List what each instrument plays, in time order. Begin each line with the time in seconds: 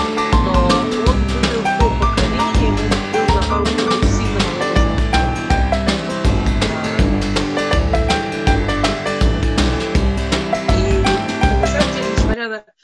Already playing: clean electric guitar D3 A3, steel-string acoustic guitar D3 A3 D4 F#4, upright piano A5 D6
0.17 clean electric guitar D3 A3, steel-string acoustic guitar D4 F#4, upright piano A5 D6, muted upright bass stroke, ride
0.32 upright bass A1, steel-string acoustic guitar A2, clean electric guitar D3 B3, upright piano A5 C6, kick, snare, ride
0.54 clean electric guitar D3 B3, upright piano A5 C6, kick, ride
0.69 steel-string acoustic guitar D3 A3 D4 F#4, clean electric guitar D3 B3, upright piano D6, snare, ride
0.91 clean electric guitar D3 B3, steel-string acoustic guitar D4 F#4, muted upright bass stroke, snare, ride
1.06 upright bass C2, clean electric guitar C3 G3, steel-string acoustic guitar C3, kick, snare, ride
1.28 clean electric guitar C3 G3, snare, ride
1.43 clean electric guitar C3 G3, steel-string acoustic guitar E3 G3 C4 E4, snare, ride
1.64 clean electric guitar C3 G3, steel-string acoustic guitar C4 E4, upright piano G5, muted upright bass stroke, ride
1.80 upright bass B1, steel-string acoustic guitar B2, clean electric guitar C3 A3, upright piano A#5, kick, ride
2.02 clean electric guitar C3 A3, upright piano D6, muted upright bass stroke, kick, ride
2.17 upright bass A1, steel-string acoustic guitar A2, clean electric guitar C3 A3, snare, ride
2.39 clean electric guitar C3 A3, upright piano A#5 D6, muted upright bass stroke, snare, ride
2.54 upright bass G1, clean electric guitar G2 D3, steel-string acoustic guitar G2, kick, snare, ride
2.76 clean electric guitar G2 D3, snare, ride
2.91 clean electric guitar G2 D3, steel-string acoustic guitar D3 G3 B3 G4, snare, ride
3.13 clean electric guitar G2 D3, steel-string acoustic guitar B3 G4, upright piano G5, muted upright bass stroke, ride
3.28 upright bass D2, steel-string acoustic guitar D3, clean electric guitar D3 A3, upright piano A#5, kick, snare
3.41 snare
3.50 clean electric guitar D3 B3, upright piano D6
3.65 steel-string acoustic guitar D3 A3 D4 F#4, clean electric guitar D3 B3, snare
3.78 snare
3.87 clean electric guitar D3 B3, steel-string acoustic guitar D4 F#4, upright piano D6, muted upright bass stroke, snare
4.02 upright bass G1, clean electric guitar G2 D3, steel-string acoustic guitar G2, kick, snare, crash
4.24 clean electric guitar G2 D3, ride
4.39 clean electric guitar G2 D3, steel-string acoustic guitar D3 G3 B3 G4, snare, ride
4.61 clean electric guitar G2 D3, steel-string acoustic guitar B3 G4, upright piano D5, muted upright bass stroke, ride
4.76 upright bass A1, clean electric guitar G2 E3, steel-string acoustic guitar A2, upright piano D5, kick, ride
4.98 clean electric guitar G2 E3, muted upright bass stroke, kick, ride
5.13 upright bass B1, clean electric guitar G2 E3, steel-string acoustic guitar B2, upright piano G5, snare, ride
5.35 clean electric guitar G2 E3, muted upright bass stroke, ride
5.50 upright bass C2, clean electric guitar C3 G3, steel-string acoustic guitar C3, upright piano G5, kick, snare, ride
5.72 clean electric guitar C3 G3, upright piano E5, snare, ride
5.86 clean electric guitar C3 G3, steel-string acoustic guitar E3 G3 C4 E4, upright piano D5, snare, ride
6.08 clean electric guitar C3 G3, steel-string acoustic guitar C4 E4, upright piano C5, muted upright bass stroke, ride
6.25 upright bass G1, steel-string acoustic guitar B2, clean electric guitar C3 A3, kick, snare, ride
6.46 clean electric guitar C3 A3, kick, ride
6.61 steel-string acoustic guitar A2, clean electric guitar C3 A3, snare, ride
6.83 clean electric guitar C3 A3, muted upright bass stroke, ride
6.99 upright bass G1, clean electric guitar G2 D3, steel-string acoustic guitar G2, kick, snare, ride
7.21 clean electric guitar G2 D3, snare, ride
7.36 clean electric guitar G2 D3, steel-string acoustic guitar D3 G3 B3 G4, snare, ride
7.57 clean electric guitar G2 D3, steel-string acoustic guitar B3 G4, upright piano D5, muted upright bass stroke, ride
7.71 upright bass D2, clean electric guitar G2 E3, steel-string acoustic guitar D3, upright piano D5, kick, ride
7.93 clean electric guitar G2 E3, upright piano E5, kick, ride
8.09 clean electric guitar G2 E3, steel-string acoustic guitar D3 G3 B3 G4, upright piano G5, snare, ride
8.32 clean electric guitar G2 E3, muted upright bass stroke, ride
8.47 upright bass G1, steel-string acoustic guitar G2, clean electric guitar G2 D3, upright piano G5, kick, snare, ride
8.68 clean electric guitar G2 D3, upright piano D5, snare, ride
8.83 clean electric guitar G2 D3, steel-string acoustic guitar D3 G3 B3 G4, upright piano E5, snare, ride
9.06 clean electric guitar G2 D3, steel-string acoustic guitar B3 G4, upright piano D5, muted upright bass stroke, ride
9.21 upright bass A1, clean electric guitar G2 E3, steel-string acoustic guitar D3, kick, snare, ride
9.43 clean electric guitar G2 E3, muted upright bass stroke, kick, ride
9.58 upright bass B1, clean electric guitar G2 E3, steel-string acoustic guitar D3 G3 B3 G4, snare, ride
9.80 clean electric guitar G2 E3, steel-string acoustic guitar B3 G4, snare, ride
9.95 upright bass C2, clean electric guitar C3 G3, steel-string acoustic guitar C3, kick, snare, ride
10.17 clean electric guitar C3 G3, ride
10.32 clean electric guitar C3 G3, steel-string acoustic guitar E3 G3 C4 E4, snare, ride
10.53 clean electric guitar C3 G3, steel-string acoustic guitar C4, upright piano E5, muted upright bass stroke, ride
10.68 upright bass G1, steel-string acoustic guitar G2, clean electric guitar C3 A3, upright piano E5, kick, snare, ride
10.91 clean electric guitar C3 A3, kick, ride
11.04 clean electric guitar C3 A3, steel-string acoustic guitar E3 G3 C4 E4, upright piano G5, snare, ride
11.28 clean electric guitar C3 A3, steel-string acoustic guitar C4 E4, muted upright bass stroke, snare, ride
11.41 upright bass C2, clean electric guitar C3 G3, steel-string acoustic guitar C3, upright piano G5, kick, snare, ride
11.63 clean electric guitar C3 G3, upright piano E5, snare, ride
11.78 clean electric guitar C3 G3, steel-string acoustic guitar E3 G3 C4 E4, upright piano D5, snare, ride
12.00 clean electric guitar C3 G3, steel-string acoustic guitar C4 E4, upright piano C5, muted upright bass stroke, ride
12.17 upright bass G1, steel-string acoustic guitar B2, clean electric guitar C3 A3, kick, snare, ride